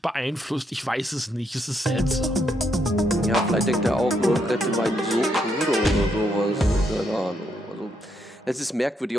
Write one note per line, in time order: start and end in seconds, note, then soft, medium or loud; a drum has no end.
1.86 5.91 F2 medium
1.86 2.86 C3 loud
1.86 2.87 C4 loud
1.86 5.82 D#4 medium
1.86 1.95 D#4 loud
1.86 3.84 G#4 medium
1.86 3.84 C5 medium
1.86 3.84 F5 medium
1.86 cross-stick soft
1.86 riser medium
1.86 shaker medium
1.98 2.09 F1 medium
1.98 2.08 F4 loud
1.98 mid tom medium
1.98 shaker soft
2.11 2.22 F1 loud
2.11 2.16 G#4 medium
2.11 open hi-hat loud
2.23 2.34 F1 medium
2.23 2.33 D#4 loud
2.23 shaker medium
2.36 2.45 F4 loud
2.36 mid tom medium
2.36 shaker medium
2.48 2.59 F1 medium
2.48 2.54 G#4 medium
2.48 cross-stick medium
2.48 shaker soft
2.61 2.72 F1 loud
2.61 2.70 D#4 loud
2.61 open hi-hat medium
2.73 2.84 F1 medium
2.73 2.83 F4 medium
2.73 mid tom medium
2.73 shaker medium
2.86 4.26 G#2 medium
2.86 4.26 G#3 loud
2.86 2.91 G#4 medium
2.86 shaker medium
2.98 3.09 F1 medium
2.98 3.08 D#4 loud
2.98 shaker soft
3.11 3.22 F1 loud
3.11 3.19 D#3 medium
3.11 3.19 F3 medium
3.11 3.19 G#3 loud
3.11 3.20 F4 loud
3.11 cross-stick soft
3.11 mid tom medium
3.11 open hi-hat loud
3.23 3.34 F1 medium
3.23 3.29 G#4 medium
3.23 shaker medium
3.36 3.45 D#4 loud
3.36 clap loud
3.36 shaker medium
3.48 3.59 F1 medium
3.48 3.58 F4 loud
3.48 mid tom medium
3.48 shaker soft
3.61 3.72 F1 loud
3.61 3.66 G#4 medium
3.61 open hi-hat medium
3.73 3.84 F1 medium
3.73 3.83 D#4 loud
3.73 cross-stick soft
3.73 shaker medium
3.86 3.95 G4 loud
3.86 5.84 G4 medium
3.86 5.84 A#4 medium
3.86 5.84 G5 medium
3.86 kick loud
3.86 mid tom medium
3.86 shaker medium
3.98 4.09 F1 medium
3.98 4.04 A#4 medium
3.98 shaker soft
4.11 4.22 F1 medium
4.11 4.20 D#4 loud
4.11 open hi-hat loud
4.23 4.34 F1 medium
4.23 4.37 D#3 loud
4.23 4.37 G3 medium
4.23 4.37 A#3 loud
4.23 4.33 G4 loud
4.23 mid tom medium
4.23 shaker medium
4.36 5.76 G2 medium
4.36 5.76 G3 loud
4.36 4.41 A#4 medium
4.36 kick loud
4.36 cross-stick medium
4.36 shaker medium
4.48 4.59 F1 medium
4.48 4.58 D#4 loud
4.48 shaker soft
4.61 4.72 F1 loud
4.61 4.70 G4 loud
4.61 mid tom medium
4.61 open hi-hat loud
4.73 4.84 F1 medium
4.73 4.79 A#4 medium
4.73 shaker medium
4.86 4.95 D#4 loud
4.86 kick loud
4.86 shaker medium
4.98 5.09 F1 medium
4.98 5.08 G4 loud
4.98 cross-stick soft
4.98 mid tom medium
4.98 shaker soft
5.11 5.21 F1 loud
5.11 5.16 A#4 medium
5.11 open hi-hat loud
5.23 5.34 F1 medium
5.23 5.33 D#4 loud
5.23 shaker medium
5.36 5.45 G4 loud
5.36 kick loud
5.36 clap loud
5.36 mid tom medium
5.36 shaker medium
5.48 5.59 F1 medium
5.48 5.54 A#4 medium
5.48 shaker soft
5.61 5.71 F1 loud
5.61 5.70 D#4 loud
5.61 cross-stick medium
5.61 open hi-hat loud
5.73 5.84 F1 medium
5.73 5.83 G4 loud
5.73 mid tom medium
5.73 shaker medium
5.86 6.00 F1 loud
5.86 6.00 G#2 medium
5.86 6.00 D#3 medium
5.86 6.00 F3 medium
5.86 6.00 G#3 loud
5.86 6.00 G#3 medium
5.86 6.00 D#4 medium
5.86 kick loud
5.86 snare medium
6.61 6.84 F1 loud
6.61 6.79 G#2 loud
6.61 6.80 D#3 medium
6.61 6.80 F3 medium
6.61 6.79 G#3 loud
6.61 6.80 G#3 loud
6.61 6.84 D#4 medium
6.61 kick loud
6.61 crash medium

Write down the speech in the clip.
beeinflusst, ich weiß es nicht, es ist seltsam. Ja, vielleicht denkt er auch nur, rette meinen so Bruder oder sowas. Ja. Keine Ahnung. Also, es ist merkwürdig.